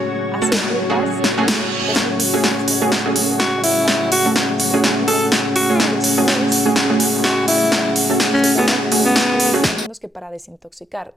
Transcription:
0.00 1.92 A3 medium
0.00 1.92 C#4 medium
0.00 9.86 F#4 medium
0.00 1.92 G#4 medium
0.00 1.95 C#5 medium
0.00 9.86 C#5 medium
0.41 0.62 A3 medium
0.41 0.62 C#4 medium
0.41 0.62 F#4 medium
0.41 0.62 A4 medium
0.52 snare loud
0.90 1.21 A3 medium
0.90 1.21 C#4 medium
0.90 1.21 F#4 medium
0.90 1.21 G#4 medium
1.00 reverse cymbal medium
1.24 snare soft
1.37 1.49 A3 medium
1.37 1.49 C#4 medium
1.37 1.49 F#4 medium
1.37 1.49 G#4 loud
1.48 snare loud
1.96 9.86 A3 medium
1.96 9.86 C#4 medium
1.96 9.86 G#4 medium
1.96 9.86 F#5 medium
1.96 snare soft
2.20 open hi-hat loud
2.33 2.54 A3 medium
2.33 2.54 C#4 medium
2.33 2.54 F#4 medium
2.33 2.54 G#4 loud
2.44 snare soft
2.68 open hi-hat loud
2.81 2.93 A3 medium
2.81 2.93 C#4 medium
2.81 2.93 F#4 medium
2.81 2.93 G#4 medium
2.92 snare soft
3.05 3.17 A3 medium
3.05 3.17 C#4 medium
3.05 3.17 F#4 medium
3.05 3.17 G#4 medium
3.16 open hi-hat loud
3.40 3.59 F#4 medium
3.40 snare soft
3.64 4.10 E4 medium
3.64 open hi-hat loud
3.88 snare medium
4.12 4.31 F#4 medium
4.12 open hi-hat loud
4.25 4.46 A3 medium
4.25 4.46 C#4 medium
4.25 4.46 F#4 medium
4.25 4.46 A4 medium
4.36 snare medium
4.60 open hi-hat loud
4.73 5.05 A3 medium
4.73 5.05 C#4 medium
4.73 5.05 F#4 medium
4.73 5.05 G#4 loud
4.84 snare medium
5.08 5.22 A3 medium
5.08 5.22 C#4 medium
5.08 5.22 F#4 medium
5.08 5.22 G#4 medium
5.08 5.27 A4 medium
5.08 open hi-hat loud
5.32 snare medium
5.56 5.94 F#4 medium
5.56 open hi-hat loud
5.70 5.81 A3 medium
5.70 5.81 C#4 medium
5.70 5.81 F#4 medium
5.70 5.81 G#4 loud
5.80 snare medium
6.04 open hi-hat loud
6.18 6.38 A3 medium
6.18 6.38 C#4 medium
6.18 6.38 F#4 medium
6.18 6.38 G#4 loud
6.28 snare medium
6.52 open hi-hat loud
6.66 6.77 A3 medium
6.66 6.77 C#4 medium
6.66 6.77 F#4 medium
6.66 6.77 G#4 loud
6.76 snare medium
6.90 7.01 A3 medium
6.90 7.01 C#4 medium
6.90 7.01 F#4 medium
6.90 7.01 G#4 medium
7.00 open hi-hat loud
7.24 7.44 F#4 medium
7.24 snare medium
7.48 7.94 E4 medium
7.48 open hi-hat loud
7.72 snare medium
7.96 open hi-hat loud
8.10 8.30 A3 medium
8.10 8.30 C#4 medium
8.10 8.30 F#4 medium
8.10 8.30 A4 medium
8.20 snare medium
8.34 8.52 C#4 medium
8.44 open hi-hat loud
8.58 8.89 A3 medium
8.58 8.64 B3 medium
8.58 8.89 C#4 medium
8.58 8.89 F#4 medium
8.58 8.89 G#4 loud
8.68 8.77 B3 medium
8.68 snare medium
8.92 9.06 A3 medium
8.92 9.06 C#4 medium
8.92 9.06 F#4 medium
8.92 9.06 G#4 medium
8.92 open hi-hat loud
9.06 9.54 B3 medium
9.16 snare medium
9.40 open hi-hat loud
9.53 9.64 A3 medium
9.53 9.64 C#4 medium
9.53 9.64 F#4 medium
9.53 9.64 G#4 loud
9.64 kick loud
9.64 snare medium
9.64 closed hi-hat medium
9.64 tambourine medium
9.78 tambourine soft

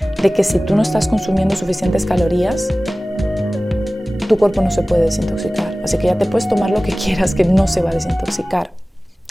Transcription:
0.00 1.80 C#3 medium
0.00 1.80 F#3 medium
0.00 1.80 D#4 medium
0.00 0.82 D#5 loud
0.00 muted fretless electric bass stroke soft
0.00 kick loud
0.00 closed hi-hat soft
0.16 snare loud
0.16 closed hi-hat medium
0.49 0.66 D#2 medium
0.49 0.74 D#3 medium
0.49 0.74 D#4 medium
0.49 0.75 F4 medium
0.49 0.75 F#4 medium
0.49 kick medium
0.49 closed hi-hat medium
0.53 0.76 C#5 medium
0.68 1.11 D#3 loud
0.68 closed hi-hat medium
0.81 1.83 F#5 loud
0.81 closed hi-hat medium
1.02 kick medium
1.18 muted fretless electric bass stroke medium
1.18 closed hi-hat medium
1.37 1.49 D#2 medium
1.37 closed hi-hat soft
1.50 snare loud
1.50 closed hi-hat medium
1.69 closed hi-hat soft
1.82 2.59 G#1 loud
1.82 7.52 C3 medium
1.82 3.12 G#3 medium
1.82 7.52 A#3 medium
1.82 3.12 D#4 medium
1.82 7.52 F#4 medium
1.82 3.13 F#4 medium
1.82 3.13 A#4 medium
1.82 closed hi-hat medium
1.87 3.14 C5 loud
2.03 closed hi-hat medium
2.17 2.88 C5 loud
2.17 kick loud
2.17 closed hi-hat medium
2.51 closed hi-hat medium
2.70 muted fretless electric bass stroke soft
2.70 kick loud
2.70 closed hi-hat soft
2.86 3.19 D#5 loud
2.86 snare loud
2.86 closed hi-hat medium
3.17 3.36 G#1 medium
3.17 4.13 G#3 medium
3.17 4.14 D#4 medium
3.17 4.14 F#4 medium
3.17 3.55 D#5 loud
3.17 kick medium
3.17 closed hi-hat medium
3.21 4.15 A#4 medium
3.21 4.16 C5 medium
3.37 3.80 G#2 medium
3.37 closed hi-hat soft
3.53 4.21 C5 loud
3.53 closed hi-hat medium
3.71 kick loud
3.87 muted fretless electric bass stroke soft
3.87 closed hi-hat medium
4.06 4.19 A#1 medium
4.06 closed hi-hat soft
4.20 snare loud
4.20 closed hi-hat medium
4.39 closed hi-hat soft
4.54 4.84 G1 medium
4.54 4.86 F5 medium
4.54 closed hi-hat medium
4.74 closed hi-hat medium
4.88 5.34 G#1 medium
4.88 6.19 D#5 loud
4.88 closed hi-hat medium
5.07 closed hi-hat soft
5.19 5.45 G#3 medium
5.19 5.45 D#4 medium
5.19 5.46 F#4 medium
5.19 5.47 A#4 medium
5.19 closed hi-hat medium
5.24 5.47 C5 medium
5.42 muted fretless electric bass stroke soft
5.42 closed hi-hat soft
5.56 snare loud
5.56 closed hi-hat medium
5.89 6.06 G#1 medium
5.89 snare soft
5.89 closed hi-hat medium
6.07 6.51 G#2 medium
6.07 closed hi-hat soft
6.24 7.20 F#5 loud
6.24 closed hi-hat medium
6.54 6.80 G#3 medium
6.54 6.80 D#4 medium
6.54 6.81 F#4 medium
6.54 6.82 A#4 medium
6.54 closed hi-hat medium
6.59 6.82 D#5 medium
6.59 muted fretless electric bass stroke soft
6.76 6.89 G#1 medium
6.76 snare soft
6.76 closed hi-hat medium
6.90 snare loud
6.90 closed hi-hat medium
7.24 7.54 D2 medium
7.24 closed hi-hat medium
7.44 closed hi-hat medium
7.57 8.03 D#2 medium
7.57 8.52 C#3 medium
7.57 8.52 F#3 medium
7.57 8.52 F#4 medium
7.57 7.90 F5 loud
7.57 kick loud
7.57 closed hi-hat medium
7.92 8.22 F#5 loud
7.92 closed hi-hat medium
8.10 muted fretless electric bass stroke soft
8.10 kick loud
8.10 closed hi-hat soft
8.21 8.29 G5 medium
8.26 8.52 G#5 loud
8.26 snare loud
8.26 closed hi-hat medium

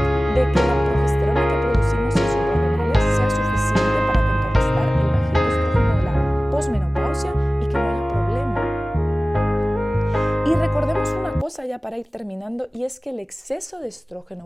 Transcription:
0.00 0.31 C#2 loud
0.00 0.92 C#3 medium
0.00 0.52 C#4 medium
0.00 0.52 F4 medium
0.00 0.52 G#4 medium
0.00 0.52 G#4 loud
0.14 ride medium
0.35 0.91 C#2 medium
0.54 1.31 C#4 medium
0.54 1.31 F4 medium
0.54 1.37 G#4 medium
0.54 1.32 A#4 medium
0.54 snare loud
0.54 ride medium
0.95 1.71 C#2 medium
0.95 ride medium
1.35 2.11 C#4 medium
1.35 2.11 F4 medium
1.35 2.12 G#4 medium
1.35 2.18 A#4 medium
1.35 ride medium
1.74 2.51 G#1 medium
1.74 kick medium
1.74 ride medium
2.14 2.91 C#4 medium
2.14 2.92 F4 medium
2.14 2.76 G#4 medium
2.14 2.92 A#4 medium
2.14 snare loud
2.14 ride medium
2.55 2.92 D#2 medium
2.55 ride soft
2.75 3.00 A#4 medium
2.75 ride soft
2.94 3.51 G#1 loud
2.94 4.11 G#2 medium
2.94 3.71 C4 medium
2.94 3.71 D#4 medium
2.94 3.71 G#4 medium
2.94 kick loud
2.99 5.37 C5 loud
3.34 ride medium
3.55 4.11 G#1 medium
3.74 4.51 C4 medium
3.74 4.51 D#4 medium
3.74 4.51 G#4 medium
3.74 snare loud
3.74 ride medium
4.14 4.91 G#1 medium
4.14 kick medium
4.14 ride medium
4.35 ride soft
4.55 5.31 C4 medium
4.55 5.31 D#4 medium
4.55 5.31 A#4 medium
4.55 kick medium
4.55 high tom medium
4.75 high tom medium
4.95 5.71 D#2 medium
5.14 mid tom medium
5.34 6.11 C4 medium
5.34 6.11 D#4 medium
5.34 6.11 G#4 medium
5.34 mid tom medium
5.74 6.12 G#1 medium
5.74 5.92 A#4 medium
5.74 floor tom loud
5.94 floor tom medium
6.14 6.71 C#2 medium
6.14 7.31 C#3 soft
6.14 6.91 C#4 soft
6.14 6.91 F4 soft
6.14 6.91 G#4 medium
6.14 6.53 G#4 medium
6.57 6.73 G#4 medium
6.74 7.31 C#2 medium
6.95 7.71 C#4 medium
6.95 7.72 F4 soft
6.95 7.72 G#4 medium
6.95 7.78 G#4 medium
7.34 8.11 C#2 medium
7.74 8.51 C#4 medium
7.74 8.51 F4 medium
7.74 8.96 F4 medium
7.74 8.51 A#4 medium
8.14 8.91 G#1 medium
8.55 9.31 C#4 medium
8.55 8.62 D#4 soft
8.55 9.32 A#4 medium
8.63 9.35 F4 soft
8.95 9.32 D#2 medium
8.95 9.78 G#4 medium
9.34 9.91 G#1 medium
9.34 10.51 G#2 soft
9.34 10.11 C4 medium
9.34 10.11 D#4 soft
9.34 10.11 G#4 medium
9.77 10.18 A#4 medium
9.94 10.51 G#1 medium
10.14 10.91 C4 medium
10.14 10.91 D#4 medium
10.14 10.91 G#4 medium
10.14 10.96 C5 medium
10.54 11.31 G#1 medium
10.94 11.41 C4 medium
10.94 11.41 D#4 medium
10.94 11.41 G#4 medium
11.35 11.41 D#2 medium

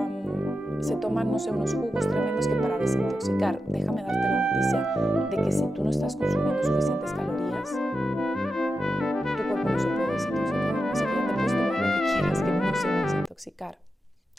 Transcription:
0.23 0.46 G1 medium
0.23 0.90 G4 medium
0.43 0.53 B3 medium
0.43 0.52 D4 medium
0.66 0.90 D2 medium
0.86 0.96 B3 soft
0.86 0.94 D4 medium
0.86 1.12 F4 medium
1.08 1.32 C2 medium
1.08 1.34 E4 medium
1.28 1.37 C4 medium
1.28 1.38 E4 medium
1.33 1.53 F4 medium
1.50 1.74 D2 medium
1.50 1.58 G4 medium
1.56 1.65 F4 medium
1.64 1.74 G4 medium
1.72 1.82 C4 medium
1.72 1.81 E4 medium
1.92 2.16 G1 loud
1.92 2.03 B4 medium
2.01 2.13 A4 medium
2.12 2.60 B4 loud
2.16 2.26 B3 medium
2.16 2.24 D4 medium
2.38 2.61 D2 medium
2.59 2.68 B3 medium
2.59 2.67 D4 medium
2.59 2.78 A4 medium
2.79 3.04 C2 loud
2.79 3.01 G4 medium
3.00 3.11 C4 medium
3.00 3.10 E4 medium
3.00 3.25 A4 medium
3.23 3.47 G2 medium
3.23 3.45 B4 medium
3.45 3.54 C4 soft
3.45 3.54 E4 soft
3.66 3.89 G1 loud
3.88 3.96 B3 medium
3.88 3.97 D4 medium
4.08 4.32 B1 medium
4.08 4.75 G5 medium
4.28 4.40 B3 medium
4.28 4.37 D4 medium
4.51 4.74 C2 medium
4.71 4.82 C4 medium
4.71 4.80 E4 medium
4.71 4.98 E5 medium
4.95 5.18 A1 medium
4.95 5.17 D5 medium
5.14 5.25 C4 medium
5.14 5.23 E4 medium
5.14 5.37 E5 medium
5.36 5.60 G1 loud
5.36 5.47 A4 medium
5.57 5.68 B3 medium
5.57 5.65 D4 medium
5.78 6.02 D2 medium
5.99 6.10 B3 medium
5.99 6.08 D4 medium
6.20 6.44 G1 loud
6.20 6.37 B4 medium
6.36 6.52 D5 medium
6.43 6.52 B3 medium
6.43 6.52 D4 medium
6.50 6.67 C5 medium
6.63 6.87 D2 loud
6.63 7.08 D5 medium
6.85 6.95 B3 medium
6.85 6.93 D4 medium
7.03 7.30 G1 medium
7.03 7.18 F4 medium
7.16 7.30 G4 medium
7.27 7.49 B3 soft
7.27 7.49 D4 medium
7.27 7.50 A4 medium
7.47 7.60 B1 medium
7.52 7.66 B4 medium
7.64 7.74 D5 medium
7.70 7.92 B3 medium
7.70 7.91 D4 soft
7.70 7.96 C5 medium
7.92 8.15 C2 medium
7.92 8.15 B4 medium
8.12 8.35 C4 medium
8.12 8.34 E4 medium
8.12 8.36 B4 medium
8.35 8.47 G2 medium
8.35 8.46 C5 medium
8.45 8.52 D5 medium
8.51 8.68 C5 medium
8.55 8.78 C4 medium
8.55 8.77 E4 medium
8.77 9.01 G1 medium
8.77 9.02 B4 medium
9.00 9.20 B3 medium
9.00 9.21 D4 medium
9.00 9.11 A4 medium
9.14 9.22 G4 medium
9.21 9.32 D2 medium
9.21 9.36 B4 medium
9.35 9.54 A4 medium
9.43 9.63 B3 medium
9.43 9.64 D4 soft
9.54 9.63 G4 medium
9.63 9.86 C2 loud
9.63 9.76 E3 medium
9.63 9.77 A4 medium
9.74 9.96 G3 medium
9.74 9.98 B4 medium
9.85 10.06 C4 medium
9.85 10.06 E4 medium
9.95 10.05 A3 medium
9.95 10.10 C5 medium
10.03 10.25 A1 medium
10.03 10.26 G3 medium
10.09 10.29 D5 medium
10.26 10.47 G1 medium
10.26 10.48 A3 medium
10.26 10.49 C4 soft
10.26 10.48 E4 soft
10.32 10.53 C5 medium
10.46 10.71 G1 medium
10.46 10.67 B3 medium
10.51 10.71 D5 medium
10.67 10.80 A3 medium
10.67 10.91 B3 soft
10.67 10.91 D4 medium
10.73 10.83 C5 medium
10.78 10.90 G3 medium
10.78 10.95 B4 medium
10.89 11.02 D2 medium
10.89 11.02 B3 medium
10.93 11.07 D5 medium
11.01 11.24 A3 medium
11.05 11.28 C5 medium
11.11 11.34 B3 medium
11.11 11.32 D4 soft
11.23 11.30 G3 medium
11.23 11.35 B4 medium
11.31 11.57 C2 medium
11.31 11.46 G3 medium
11.37 11.49 C5 medium
11.45 11.67 B3 medium
11.45 11.72 D5 medium
11.55 11.76 C4 medium
11.55 11.75 E4 medium
11.66 11.76 C4 medium
11.71 11.83 E5 medium
11.76 11.89 G2 medium
11.76 11.97 C4 medium
11.81 12.02 F5 medium
11.95 12.21 C4 medium
11.95 12.17 E4 medium
12.00 12.20 C4 medium
12.00 12.22 E5 medium
12.18 12.42 G1 loud
12.18 12.30 D3 medium
12.18 12.30 F4 medium
12.30 12.42 E3 medium
12.30 12.44 G4 medium
12.37 12.62 F3 medium
12.37 12.59 D4 medium
12.42 12.62 B3 medium
12.42 12.62 A4 medium
12.60 12.73 D2 medium
12.60 12.71 G3 medium
12.60 12.71 B4 medium
12.71 12.84 G3 medium
12.71 12.85 B4 medium
12.81 13.04 F3 medium
12.81 13.03 B3 medium
12.81 13.02 D4 medium
12.81 13.05 A4 medium
13.02 13.26 G1 medium
13.02 13.24 D3 medium
13.02 13.22 G4 medium
13.22 13.26 G4 medium

